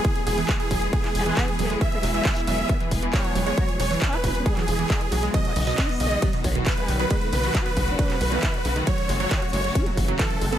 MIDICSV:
0, 0, Header, 1, 6, 480
1, 0, Start_track
1, 0, Key_signature, 4, "major"
1, 0, Tempo, 441176
1, 51, Time_signature, 4, 2, 24, 8
1, 11510, End_track
2, 0, Start_track
2, 0, Title_t, "Supersaw synth"
2, 0, Program_c, 0, 81
2, 0, Note_on_c, 0, 68, 96
2, 205, Note_off_c, 0, 68, 0
2, 292, Note_on_c, 0, 68, 92
2, 566, Note_off_c, 0, 68, 0
2, 652, Note_on_c, 0, 68, 99
2, 925, Note_off_c, 0, 68, 0
2, 1011, Note_on_c, 0, 68, 98
2, 1875, Note_off_c, 0, 68, 0
2, 1972, Note_on_c, 0, 76, 103
2, 2246, Note_off_c, 0, 76, 0
2, 2332, Note_on_c, 0, 76, 97
2, 2606, Note_off_c, 0, 76, 0
2, 2693, Note_on_c, 0, 76, 92
2, 2966, Note_off_c, 0, 76, 0
2, 3410, Note_on_c, 0, 73, 94
2, 3685, Note_off_c, 0, 73, 0
2, 3770, Note_on_c, 0, 73, 97
2, 4045, Note_off_c, 0, 73, 0
2, 4131, Note_on_c, 0, 73, 97
2, 4405, Note_off_c, 0, 73, 0
2, 4491, Note_on_c, 0, 71, 94
2, 4765, Note_off_c, 0, 71, 0
2, 4850, Note_on_c, 0, 68, 99
2, 5715, Note_off_c, 0, 68, 0
2, 5810, Note_on_c, 0, 75, 101
2, 6085, Note_off_c, 0, 75, 0
2, 6171, Note_on_c, 0, 75, 94
2, 6445, Note_off_c, 0, 75, 0
2, 6531, Note_on_c, 0, 75, 96
2, 6805, Note_off_c, 0, 75, 0
2, 7253, Note_on_c, 0, 71, 95
2, 7526, Note_off_c, 0, 71, 0
2, 7611, Note_on_c, 0, 71, 96
2, 7885, Note_off_c, 0, 71, 0
2, 7971, Note_on_c, 0, 71, 93
2, 8245, Note_off_c, 0, 71, 0
2, 8333, Note_on_c, 0, 71, 95
2, 8606, Note_off_c, 0, 71, 0
2, 8692, Note_on_c, 0, 71, 99
2, 9555, Note_off_c, 0, 71, 0
2, 9650, Note_on_c, 0, 73, 101
2, 9925, Note_off_c, 0, 73, 0
2, 10011, Note_on_c, 0, 73, 94
2, 10285, Note_off_c, 0, 73, 0
2, 10370, Note_on_c, 0, 73, 97
2, 10645, Note_off_c, 0, 73, 0
2, 11091, Note_on_c, 0, 69, 95
2, 11365, Note_off_c, 0, 69, 0
2, 11451, Note_on_c, 0, 69, 93
2, 11510, Note_off_c, 0, 69, 0
2, 11510, End_track
3, 0, Start_track
3, 0, Title_t, "String section"
3, 0, Program_c, 1, 48
3, 0, Note_on_c, 1, 52, 81
3, 0, Note_on_c, 1, 56, 75
3, 0, Note_on_c, 1, 59, 73
3, 0, Note_on_c, 1, 68, 91
3, 5767, Note_off_c, 1, 52, 0
3, 5767, Note_off_c, 1, 56, 0
3, 5768, Note_off_c, 1, 68, 0
3, 5812, Note_on_c, 1, 51, 82
3, 5813, Note_on_c, 1, 54, 78
3, 5813, Note_on_c, 1, 66, 93
3, 7687, Note_off_c, 1, 59, 0
3, 7730, Note_on_c, 1, 57, 76
3, 9613, Note_off_c, 1, 51, 0
3, 9613, Note_off_c, 1, 54, 0
3, 9650, Note_on_c, 1, 49, 84
3, 9650, Note_on_c, 1, 54, 75
3, 11510, Note_off_c, 1, 49, 0
3, 11510, Note_off_c, 1, 54, 0
3, 11510, Note_off_c, 1, 57, 0
3, 11510, Note_off_c, 1, 66, 0
3, 11510, End_track
4, 0, Start_track
4, 0, Title_t, "Synth pluck"
4, 0, Program_c, 2, 84
4, 49, Note_on_c, 2, 52, 88
4, 120, Note_off_c, 2, 52, 0
4, 290, Note_on_c, 2, 54, 74
4, 337, Note_off_c, 2, 54, 0
4, 409, Note_on_c, 2, 52, 107
4, 480, Note_off_c, 2, 52, 0
4, 650, Note_on_c, 2, 64, 76
4, 678, Note_off_c, 2, 64, 0
4, 769, Note_on_c, 2, 54, 77
4, 840, Note_off_c, 2, 54, 0
4, 1009, Note_on_c, 2, 59, 82
4, 1057, Note_off_c, 2, 59, 0
4, 1129, Note_on_c, 2, 52, 77
4, 1200, Note_off_c, 2, 52, 0
4, 1370, Note_on_c, 2, 52, 105
4, 1441, Note_off_c, 2, 52, 0
4, 1490, Note_on_c, 2, 52, 85
4, 1561, Note_off_c, 2, 52, 0
4, 1729, Note_on_c, 2, 54, 76
4, 1800, Note_off_c, 2, 54, 0
4, 1850, Note_on_c, 2, 56, 109
4, 1921, Note_off_c, 2, 56, 0
4, 1970, Note_on_c, 2, 52, 84
4, 2041, Note_off_c, 2, 52, 0
4, 2210, Note_on_c, 2, 54, 77
4, 2257, Note_off_c, 2, 54, 0
4, 2332, Note_on_c, 2, 52, 102
4, 2401, Note_off_c, 2, 52, 0
4, 2571, Note_on_c, 2, 64, 74
4, 2599, Note_off_c, 2, 64, 0
4, 2691, Note_on_c, 2, 54, 77
4, 2761, Note_off_c, 2, 54, 0
4, 2932, Note_on_c, 2, 59, 83
4, 2978, Note_off_c, 2, 59, 0
4, 3051, Note_on_c, 2, 52, 78
4, 3121, Note_off_c, 2, 52, 0
4, 3292, Note_on_c, 2, 52, 106
4, 3361, Note_off_c, 2, 52, 0
4, 3410, Note_on_c, 2, 52, 82
4, 3481, Note_off_c, 2, 52, 0
4, 3650, Note_on_c, 2, 54, 76
4, 3721, Note_off_c, 2, 54, 0
4, 3769, Note_on_c, 2, 56, 107
4, 3840, Note_off_c, 2, 56, 0
4, 3891, Note_on_c, 2, 52, 86
4, 3961, Note_off_c, 2, 52, 0
4, 4129, Note_on_c, 2, 54, 75
4, 4177, Note_off_c, 2, 54, 0
4, 4250, Note_on_c, 2, 52, 104
4, 4321, Note_off_c, 2, 52, 0
4, 4490, Note_on_c, 2, 64, 76
4, 4518, Note_off_c, 2, 64, 0
4, 4610, Note_on_c, 2, 54, 79
4, 4680, Note_off_c, 2, 54, 0
4, 4851, Note_on_c, 2, 59, 80
4, 4898, Note_off_c, 2, 59, 0
4, 4970, Note_on_c, 2, 52, 79
4, 5040, Note_off_c, 2, 52, 0
4, 5209, Note_on_c, 2, 52, 105
4, 5280, Note_off_c, 2, 52, 0
4, 5331, Note_on_c, 2, 52, 84
4, 5401, Note_off_c, 2, 52, 0
4, 5571, Note_on_c, 2, 54, 80
4, 5641, Note_off_c, 2, 54, 0
4, 5690, Note_on_c, 2, 56, 103
4, 5760, Note_off_c, 2, 56, 0
4, 5808, Note_on_c, 2, 47, 86
4, 5880, Note_off_c, 2, 47, 0
4, 6050, Note_on_c, 2, 49, 74
4, 6097, Note_off_c, 2, 49, 0
4, 6169, Note_on_c, 2, 47, 106
4, 6240, Note_off_c, 2, 47, 0
4, 6410, Note_on_c, 2, 59, 78
4, 6438, Note_off_c, 2, 59, 0
4, 6530, Note_on_c, 2, 49, 74
4, 6600, Note_off_c, 2, 49, 0
4, 6768, Note_on_c, 2, 54, 85
4, 6816, Note_off_c, 2, 54, 0
4, 6890, Note_on_c, 2, 47, 80
4, 6961, Note_off_c, 2, 47, 0
4, 7130, Note_on_c, 2, 47, 102
4, 7201, Note_off_c, 2, 47, 0
4, 7250, Note_on_c, 2, 47, 88
4, 7321, Note_off_c, 2, 47, 0
4, 7490, Note_on_c, 2, 49, 77
4, 7561, Note_off_c, 2, 49, 0
4, 7610, Note_on_c, 2, 51, 103
4, 7681, Note_off_c, 2, 51, 0
4, 7730, Note_on_c, 2, 47, 84
4, 7801, Note_off_c, 2, 47, 0
4, 7970, Note_on_c, 2, 49, 77
4, 8017, Note_off_c, 2, 49, 0
4, 8089, Note_on_c, 2, 47, 105
4, 8160, Note_off_c, 2, 47, 0
4, 8328, Note_on_c, 2, 59, 75
4, 8358, Note_off_c, 2, 59, 0
4, 8448, Note_on_c, 2, 49, 79
4, 8520, Note_off_c, 2, 49, 0
4, 8689, Note_on_c, 2, 54, 84
4, 8737, Note_off_c, 2, 54, 0
4, 8809, Note_on_c, 2, 47, 78
4, 8880, Note_off_c, 2, 47, 0
4, 9050, Note_on_c, 2, 47, 104
4, 9120, Note_off_c, 2, 47, 0
4, 9170, Note_on_c, 2, 47, 86
4, 9241, Note_off_c, 2, 47, 0
4, 9411, Note_on_c, 2, 49, 78
4, 9481, Note_off_c, 2, 49, 0
4, 9530, Note_on_c, 2, 51, 104
4, 9601, Note_off_c, 2, 51, 0
4, 9651, Note_on_c, 2, 54, 86
4, 9721, Note_off_c, 2, 54, 0
4, 9889, Note_on_c, 2, 56, 77
4, 9937, Note_off_c, 2, 56, 0
4, 10010, Note_on_c, 2, 54, 105
4, 10081, Note_off_c, 2, 54, 0
4, 10251, Note_on_c, 2, 66, 80
4, 10279, Note_off_c, 2, 66, 0
4, 10370, Note_on_c, 2, 56, 79
4, 10441, Note_off_c, 2, 56, 0
4, 10610, Note_on_c, 2, 61, 84
4, 10657, Note_off_c, 2, 61, 0
4, 10730, Note_on_c, 2, 54, 77
4, 10801, Note_off_c, 2, 54, 0
4, 10970, Note_on_c, 2, 54, 107
4, 11041, Note_off_c, 2, 54, 0
4, 11089, Note_on_c, 2, 54, 84
4, 11160, Note_off_c, 2, 54, 0
4, 11330, Note_on_c, 2, 56, 76
4, 11401, Note_off_c, 2, 56, 0
4, 11450, Note_on_c, 2, 59, 103
4, 11510, Note_off_c, 2, 59, 0
4, 11510, End_track
5, 0, Start_track
5, 0, Title_t, "Analog synth bass"
5, 0, Program_c, 3, 38
5, 290, Note_on_c, 3, 28, 100
5, 478, Note_off_c, 3, 28, 0
5, 771, Note_on_c, 3, 28, 88
5, 958, Note_off_c, 3, 28, 0
5, 1252, Note_on_c, 3, 28, 81
5, 1438, Note_off_c, 3, 28, 0
5, 1732, Note_on_c, 3, 28, 81
5, 1918, Note_off_c, 3, 28, 0
5, 2212, Note_on_c, 3, 28, 103
5, 2398, Note_off_c, 3, 28, 0
5, 2691, Note_on_c, 3, 28, 89
5, 2878, Note_off_c, 3, 28, 0
5, 3170, Note_on_c, 3, 28, 83
5, 3358, Note_off_c, 3, 28, 0
5, 3650, Note_on_c, 3, 28, 80
5, 3837, Note_off_c, 3, 28, 0
5, 4129, Note_on_c, 3, 28, 105
5, 4317, Note_off_c, 3, 28, 0
5, 4611, Note_on_c, 3, 28, 85
5, 4798, Note_off_c, 3, 28, 0
5, 5090, Note_on_c, 3, 28, 94
5, 5278, Note_off_c, 3, 28, 0
5, 5570, Note_on_c, 3, 35, 95
5, 5757, Note_off_c, 3, 35, 0
5, 6050, Note_on_c, 3, 35, 105
5, 6238, Note_off_c, 3, 35, 0
5, 6531, Note_on_c, 3, 35, 86
5, 6718, Note_off_c, 3, 35, 0
5, 7011, Note_on_c, 3, 35, 82
5, 7198, Note_off_c, 3, 35, 0
5, 7491, Note_on_c, 3, 35, 83
5, 7678, Note_off_c, 3, 35, 0
5, 7971, Note_on_c, 3, 35, 103
5, 8158, Note_off_c, 3, 35, 0
5, 8451, Note_on_c, 3, 35, 88
5, 8638, Note_off_c, 3, 35, 0
5, 8931, Note_on_c, 3, 35, 82
5, 9118, Note_off_c, 3, 35, 0
5, 9411, Note_on_c, 3, 35, 81
5, 9598, Note_off_c, 3, 35, 0
5, 9891, Note_on_c, 3, 30, 100
5, 10078, Note_off_c, 3, 30, 0
5, 10371, Note_on_c, 3, 30, 87
5, 10558, Note_off_c, 3, 30, 0
5, 10851, Note_on_c, 3, 30, 85
5, 11038, Note_off_c, 3, 30, 0
5, 11331, Note_on_c, 3, 30, 83
5, 11510, Note_off_c, 3, 30, 0
5, 11510, End_track
6, 0, Start_track
6, 0, Title_t, "Drums"
6, 49, Note_on_c, 9, 42, 81
6, 51, Note_on_c, 9, 36, 125
6, 158, Note_off_c, 9, 42, 0
6, 160, Note_off_c, 9, 36, 0
6, 170, Note_on_c, 9, 42, 52
6, 278, Note_off_c, 9, 42, 0
6, 290, Note_on_c, 9, 46, 114
6, 399, Note_off_c, 9, 46, 0
6, 410, Note_on_c, 9, 46, 66
6, 519, Note_off_c, 9, 46, 0
6, 530, Note_on_c, 9, 39, 123
6, 530, Note_on_c, 9, 42, 85
6, 531, Note_on_c, 9, 36, 124
6, 639, Note_off_c, 9, 36, 0
6, 639, Note_off_c, 9, 39, 0
6, 639, Note_off_c, 9, 42, 0
6, 651, Note_on_c, 9, 42, 55
6, 759, Note_off_c, 9, 42, 0
6, 771, Note_on_c, 9, 36, 66
6, 771, Note_on_c, 9, 46, 110
6, 880, Note_off_c, 9, 36, 0
6, 880, Note_off_c, 9, 46, 0
6, 892, Note_on_c, 9, 42, 55
6, 1000, Note_off_c, 9, 42, 0
6, 1011, Note_on_c, 9, 36, 117
6, 1012, Note_on_c, 9, 42, 80
6, 1120, Note_off_c, 9, 36, 0
6, 1120, Note_off_c, 9, 42, 0
6, 1131, Note_on_c, 9, 39, 39
6, 1131, Note_on_c, 9, 42, 53
6, 1240, Note_off_c, 9, 39, 0
6, 1240, Note_off_c, 9, 42, 0
6, 1251, Note_on_c, 9, 46, 106
6, 1360, Note_off_c, 9, 46, 0
6, 1371, Note_on_c, 9, 42, 54
6, 1480, Note_off_c, 9, 42, 0
6, 1491, Note_on_c, 9, 36, 127
6, 1492, Note_on_c, 9, 39, 123
6, 1492, Note_on_c, 9, 42, 79
6, 1599, Note_off_c, 9, 36, 0
6, 1600, Note_off_c, 9, 39, 0
6, 1600, Note_off_c, 9, 42, 0
6, 1611, Note_on_c, 9, 42, 54
6, 1720, Note_off_c, 9, 42, 0
6, 1731, Note_on_c, 9, 46, 109
6, 1839, Note_off_c, 9, 46, 0
6, 1851, Note_on_c, 9, 42, 56
6, 1959, Note_off_c, 9, 42, 0
6, 1970, Note_on_c, 9, 36, 127
6, 1971, Note_on_c, 9, 42, 79
6, 2079, Note_off_c, 9, 36, 0
6, 2080, Note_off_c, 9, 42, 0
6, 2091, Note_on_c, 9, 42, 50
6, 2200, Note_off_c, 9, 42, 0
6, 2211, Note_on_c, 9, 46, 115
6, 2320, Note_off_c, 9, 46, 0
6, 2331, Note_on_c, 9, 42, 54
6, 2440, Note_off_c, 9, 42, 0
6, 2450, Note_on_c, 9, 36, 127
6, 2451, Note_on_c, 9, 39, 126
6, 2451, Note_on_c, 9, 42, 83
6, 2559, Note_off_c, 9, 36, 0
6, 2560, Note_off_c, 9, 39, 0
6, 2560, Note_off_c, 9, 42, 0
6, 2571, Note_on_c, 9, 42, 53
6, 2680, Note_off_c, 9, 42, 0
6, 2692, Note_on_c, 9, 46, 111
6, 2801, Note_off_c, 9, 46, 0
6, 2811, Note_on_c, 9, 42, 52
6, 2920, Note_off_c, 9, 42, 0
6, 2930, Note_on_c, 9, 36, 123
6, 2931, Note_on_c, 9, 42, 80
6, 3039, Note_off_c, 9, 36, 0
6, 3040, Note_off_c, 9, 42, 0
6, 3051, Note_on_c, 9, 42, 52
6, 3160, Note_off_c, 9, 42, 0
6, 3171, Note_on_c, 9, 36, 67
6, 3171, Note_on_c, 9, 46, 111
6, 3279, Note_off_c, 9, 36, 0
6, 3279, Note_off_c, 9, 46, 0
6, 3291, Note_on_c, 9, 42, 55
6, 3400, Note_off_c, 9, 42, 0
6, 3410, Note_on_c, 9, 36, 127
6, 3411, Note_on_c, 9, 39, 120
6, 3411, Note_on_c, 9, 42, 73
6, 3519, Note_off_c, 9, 36, 0
6, 3520, Note_off_c, 9, 39, 0
6, 3520, Note_off_c, 9, 42, 0
6, 3530, Note_on_c, 9, 42, 52
6, 3639, Note_off_c, 9, 42, 0
6, 3650, Note_on_c, 9, 46, 111
6, 3759, Note_off_c, 9, 46, 0
6, 3770, Note_on_c, 9, 42, 55
6, 3879, Note_off_c, 9, 42, 0
6, 3890, Note_on_c, 9, 36, 124
6, 3890, Note_on_c, 9, 42, 79
6, 3999, Note_off_c, 9, 36, 0
6, 3999, Note_off_c, 9, 42, 0
6, 4010, Note_on_c, 9, 42, 49
6, 4119, Note_off_c, 9, 42, 0
6, 4131, Note_on_c, 9, 46, 117
6, 4240, Note_off_c, 9, 46, 0
6, 4250, Note_on_c, 9, 46, 66
6, 4359, Note_off_c, 9, 46, 0
6, 4371, Note_on_c, 9, 36, 123
6, 4371, Note_on_c, 9, 39, 126
6, 4371, Note_on_c, 9, 42, 77
6, 4479, Note_off_c, 9, 36, 0
6, 4480, Note_off_c, 9, 39, 0
6, 4480, Note_off_c, 9, 42, 0
6, 4491, Note_on_c, 9, 42, 52
6, 4600, Note_off_c, 9, 42, 0
6, 4611, Note_on_c, 9, 36, 65
6, 4611, Note_on_c, 9, 46, 113
6, 4719, Note_off_c, 9, 36, 0
6, 4720, Note_off_c, 9, 46, 0
6, 4732, Note_on_c, 9, 42, 52
6, 4841, Note_off_c, 9, 42, 0
6, 4851, Note_on_c, 9, 36, 121
6, 4852, Note_on_c, 9, 42, 75
6, 4959, Note_off_c, 9, 36, 0
6, 4960, Note_off_c, 9, 42, 0
6, 4972, Note_on_c, 9, 39, 37
6, 4972, Note_on_c, 9, 42, 52
6, 5081, Note_off_c, 9, 39, 0
6, 5081, Note_off_c, 9, 42, 0
6, 5091, Note_on_c, 9, 46, 106
6, 5200, Note_off_c, 9, 46, 0
6, 5211, Note_on_c, 9, 42, 52
6, 5320, Note_off_c, 9, 42, 0
6, 5331, Note_on_c, 9, 36, 127
6, 5331, Note_on_c, 9, 39, 116
6, 5331, Note_on_c, 9, 42, 74
6, 5439, Note_off_c, 9, 36, 0
6, 5439, Note_off_c, 9, 39, 0
6, 5439, Note_off_c, 9, 42, 0
6, 5450, Note_on_c, 9, 42, 50
6, 5559, Note_off_c, 9, 42, 0
6, 5569, Note_on_c, 9, 46, 107
6, 5678, Note_off_c, 9, 46, 0
6, 5690, Note_on_c, 9, 42, 52
6, 5798, Note_off_c, 9, 42, 0
6, 5810, Note_on_c, 9, 42, 78
6, 5810, Note_on_c, 9, 51, 69
6, 5811, Note_on_c, 9, 36, 115
6, 5919, Note_off_c, 9, 42, 0
6, 5919, Note_off_c, 9, 51, 0
6, 5920, Note_off_c, 9, 36, 0
6, 5930, Note_on_c, 9, 42, 50
6, 6039, Note_off_c, 9, 42, 0
6, 6050, Note_on_c, 9, 46, 112
6, 6158, Note_off_c, 9, 46, 0
6, 6169, Note_on_c, 9, 42, 53
6, 6278, Note_off_c, 9, 42, 0
6, 6289, Note_on_c, 9, 39, 120
6, 6289, Note_on_c, 9, 42, 79
6, 6289, Note_on_c, 9, 51, 68
6, 6291, Note_on_c, 9, 36, 117
6, 6398, Note_off_c, 9, 39, 0
6, 6398, Note_off_c, 9, 42, 0
6, 6398, Note_off_c, 9, 51, 0
6, 6400, Note_off_c, 9, 36, 0
6, 6410, Note_on_c, 9, 42, 54
6, 6519, Note_off_c, 9, 42, 0
6, 6529, Note_on_c, 9, 46, 109
6, 6638, Note_off_c, 9, 46, 0
6, 6650, Note_on_c, 9, 42, 51
6, 6759, Note_off_c, 9, 42, 0
6, 6770, Note_on_c, 9, 42, 79
6, 6770, Note_on_c, 9, 51, 69
6, 6771, Note_on_c, 9, 36, 114
6, 6878, Note_off_c, 9, 42, 0
6, 6878, Note_off_c, 9, 51, 0
6, 6880, Note_off_c, 9, 36, 0
6, 6890, Note_on_c, 9, 42, 50
6, 6999, Note_off_c, 9, 42, 0
6, 7010, Note_on_c, 9, 46, 104
6, 7011, Note_on_c, 9, 36, 67
6, 7118, Note_off_c, 9, 46, 0
6, 7120, Note_off_c, 9, 36, 0
6, 7130, Note_on_c, 9, 42, 54
6, 7239, Note_off_c, 9, 42, 0
6, 7251, Note_on_c, 9, 36, 127
6, 7251, Note_on_c, 9, 39, 113
6, 7251, Note_on_c, 9, 42, 77
6, 7251, Note_on_c, 9, 51, 67
6, 7360, Note_off_c, 9, 36, 0
6, 7360, Note_off_c, 9, 39, 0
6, 7360, Note_off_c, 9, 42, 0
6, 7360, Note_off_c, 9, 51, 0
6, 7371, Note_on_c, 9, 42, 52
6, 7480, Note_off_c, 9, 42, 0
6, 7490, Note_on_c, 9, 46, 107
6, 7599, Note_off_c, 9, 46, 0
6, 7611, Note_on_c, 9, 42, 53
6, 7720, Note_off_c, 9, 42, 0
6, 7730, Note_on_c, 9, 42, 78
6, 7730, Note_on_c, 9, 51, 73
6, 7731, Note_on_c, 9, 36, 117
6, 7839, Note_off_c, 9, 42, 0
6, 7839, Note_off_c, 9, 51, 0
6, 7840, Note_off_c, 9, 36, 0
6, 7851, Note_on_c, 9, 42, 52
6, 7959, Note_off_c, 9, 42, 0
6, 7971, Note_on_c, 9, 46, 102
6, 8080, Note_off_c, 9, 46, 0
6, 8090, Note_on_c, 9, 46, 61
6, 8199, Note_off_c, 9, 46, 0
6, 8211, Note_on_c, 9, 36, 117
6, 8211, Note_on_c, 9, 39, 122
6, 8211, Note_on_c, 9, 42, 81
6, 8211, Note_on_c, 9, 51, 72
6, 8320, Note_off_c, 9, 36, 0
6, 8320, Note_off_c, 9, 39, 0
6, 8320, Note_off_c, 9, 42, 0
6, 8320, Note_off_c, 9, 51, 0
6, 8331, Note_on_c, 9, 42, 54
6, 8440, Note_off_c, 9, 42, 0
6, 8450, Note_on_c, 9, 46, 104
6, 8451, Note_on_c, 9, 36, 60
6, 8559, Note_off_c, 9, 46, 0
6, 8560, Note_off_c, 9, 36, 0
6, 8571, Note_on_c, 9, 42, 53
6, 8680, Note_off_c, 9, 42, 0
6, 8691, Note_on_c, 9, 36, 116
6, 8692, Note_on_c, 9, 42, 80
6, 8692, Note_on_c, 9, 51, 71
6, 8800, Note_off_c, 9, 36, 0
6, 8801, Note_off_c, 9, 42, 0
6, 8801, Note_off_c, 9, 51, 0
6, 8811, Note_on_c, 9, 39, 36
6, 8811, Note_on_c, 9, 42, 53
6, 8920, Note_off_c, 9, 39, 0
6, 8920, Note_off_c, 9, 42, 0
6, 8931, Note_on_c, 9, 46, 99
6, 9040, Note_off_c, 9, 46, 0
6, 9051, Note_on_c, 9, 42, 53
6, 9160, Note_off_c, 9, 42, 0
6, 9170, Note_on_c, 9, 39, 114
6, 9170, Note_on_c, 9, 42, 77
6, 9170, Note_on_c, 9, 51, 67
6, 9171, Note_on_c, 9, 36, 120
6, 9279, Note_off_c, 9, 39, 0
6, 9279, Note_off_c, 9, 42, 0
6, 9279, Note_off_c, 9, 51, 0
6, 9280, Note_off_c, 9, 36, 0
6, 9291, Note_on_c, 9, 42, 55
6, 9400, Note_off_c, 9, 42, 0
6, 9410, Note_on_c, 9, 46, 102
6, 9519, Note_off_c, 9, 46, 0
6, 9531, Note_on_c, 9, 42, 56
6, 9640, Note_off_c, 9, 42, 0
6, 9651, Note_on_c, 9, 36, 115
6, 9651, Note_on_c, 9, 42, 82
6, 9651, Note_on_c, 9, 51, 72
6, 9759, Note_off_c, 9, 42, 0
6, 9759, Note_off_c, 9, 51, 0
6, 9760, Note_off_c, 9, 36, 0
6, 9771, Note_on_c, 9, 42, 55
6, 9879, Note_off_c, 9, 42, 0
6, 9891, Note_on_c, 9, 46, 104
6, 10000, Note_off_c, 9, 46, 0
6, 10011, Note_on_c, 9, 42, 56
6, 10120, Note_off_c, 9, 42, 0
6, 10131, Note_on_c, 9, 36, 113
6, 10131, Note_on_c, 9, 39, 121
6, 10131, Note_on_c, 9, 42, 86
6, 10131, Note_on_c, 9, 51, 74
6, 10240, Note_off_c, 9, 36, 0
6, 10240, Note_off_c, 9, 39, 0
6, 10240, Note_off_c, 9, 42, 0
6, 10240, Note_off_c, 9, 51, 0
6, 10251, Note_on_c, 9, 42, 55
6, 10360, Note_off_c, 9, 42, 0
6, 10371, Note_on_c, 9, 46, 100
6, 10480, Note_off_c, 9, 46, 0
6, 10492, Note_on_c, 9, 42, 57
6, 10600, Note_off_c, 9, 42, 0
6, 10611, Note_on_c, 9, 36, 114
6, 10612, Note_on_c, 9, 42, 86
6, 10612, Note_on_c, 9, 51, 76
6, 10720, Note_off_c, 9, 36, 0
6, 10721, Note_off_c, 9, 42, 0
6, 10721, Note_off_c, 9, 51, 0
6, 10732, Note_on_c, 9, 42, 55
6, 10841, Note_off_c, 9, 42, 0
6, 10851, Note_on_c, 9, 36, 63
6, 10852, Note_on_c, 9, 46, 99
6, 10960, Note_off_c, 9, 36, 0
6, 10961, Note_off_c, 9, 46, 0
6, 10972, Note_on_c, 9, 42, 57
6, 11080, Note_off_c, 9, 42, 0
6, 11091, Note_on_c, 9, 36, 124
6, 11092, Note_on_c, 9, 39, 113
6, 11092, Note_on_c, 9, 42, 79
6, 11092, Note_on_c, 9, 51, 68
6, 11200, Note_off_c, 9, 36, 0
6, 11201, Note_off_c, 9, 39, 0
6, 11201, Note_off_c, 9, 42, 0
6, 11201, Note_off_c, 9, 51, 0
6, 11212, Note_on_c, 9, 42, 54
6, 11321, Note_off_c, 9, 42, 0
6, 11332, Note_on_c, 9, 46, 104
6, 11440, Note_off_c, 9, 46, 0
6, 11452, Note_on_c, 9, 42, 58
6, 11510, Note_off_c, 9, 42, 0
6, 11510, End_track
0, 0, End_of_file